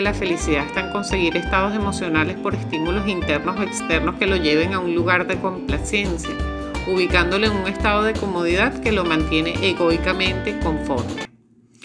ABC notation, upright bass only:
X:1
M:4/4
L:1/8
Q:"Swing" 1/4=170
K:G
V:1 name="Upright bass" clef=bass
G,,, z C,, z D,, B,,, B,,, z | C,, z E,, z G,, z A,, z | C,, z E,, z G,, E,, C,, z | D,, z F,, z A,, z B,, z |
G,,, z B,,, z D,, E,, B,,, z | C,, z G,, z E,, E,, E,, z | C,, z E,, z G,, A,, G,, z | D,, z A,, z G,, F,, F,, z |]